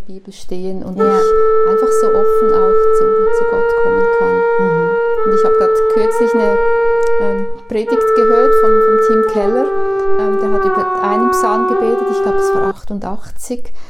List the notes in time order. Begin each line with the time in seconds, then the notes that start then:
0.99 A4
3.28 A#4
5.16 A4
5.95 A4
6.08 A#4
7.87 A#4
7.96 A4
9.28 G#4
9.46 G4
10.54 G4
10.66 F#4
11.75 G4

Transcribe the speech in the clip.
Bibel stehen und ja. ich einfach so offen auch zu, zu Gott kommen kann. Mhm. Und ich habe gerade kürzlich eine Predigt gehört vom, vom Tim Keller ähm, der hat über einen Psalm gebetet, ich glaube, es war 88,